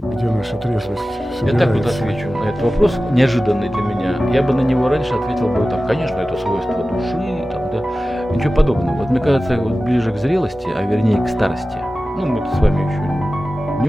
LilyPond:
<<
  \new Staff \with { instrumentName = "Grand piano" } { \time 3/4 \key b \minor \tempo 4 = 130 << { r2 b''8 r8 | r2 b''8 r8 | r2 cis'''8 r8 | r2 b''8 r8 |
r2 ais''8 r8 | r2 b''8 r8 | r16 g''8 r8 gis''8 r8 g''8 r16 | r2 b''8 r8 |
r4. r16 cis'''16 r4 | r4. r16 cis'''16 r4 | } \\ { d''16 fis''16 d''16 b'16 d''16 fis''16 d''16 b'8 fis''16 d''16 b'16 | d''16 g''16 d''16 b'16 d''16 g''16 d''16 b'8 g''16 d''16 b'16 | cis''16 fis''16 cis''16 ais,16 cis''16 fis''16 cis''16 ais,8 fis''16 cis''16 ais,16 | d''16 fis''16 d''16 b'16 d''16 fis''16 d''16 b'8 fis''16 d''16 b'16 |
e''16 fis''16 e''16 ais'16 e''16 fis''16 e''16 ais'8 fis''16 e''16 ais'16 | d''16 fis''16 d''16 b'16 d''16 fis''16 d''16 b'8 fis''16 d''16 b'16 | d''8 d''16 b'16 eis''8 eis''16 b'16 e''8 e''16 ais'16 | d''16 fis''16 d''16 b'16 d''16 fis''16 d''16 b'8 fis''16 d''16 b'16 |
fis''16 d''16 b''16 fis''16 g''16 fis''16 b''8 b''16 d''16 b''16 fis''16 | g''16 d''16 b''16 g''16 a''16 g''16 b''8 b''16 d''16 b''16 g''16 | } >> }
  \new Staff \with { instrumentName = "Grand piano" } { \clef bass \time 3/4 \key b \minor b,,2~ b,,8 d'8 | g,,2~ g,,8 d'8 | ais,,2~ ais,,8 cis'8 | b,,2~ b,,8 b8 |
b,,2~ b,,8 ais8 | b,,2~ b,,8 b8 | g,,4 cis,4 fis,4 | b,,2~ b,,8 b8 |
b,,2~ b,,8 d'8 | g,,2~ g,,8 d'8 | }
>>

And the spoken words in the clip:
где наша трезвость собирается. Я так вот отвечу на этот вопрос, неожиданный для меня. Я бы на него раньше ответил бы, там, конечно, это свойство души, там, да, ничего подобного. Вот мне кажется, вот ближе к зрелости, а вернее к старости, ну, мы с вами еще не не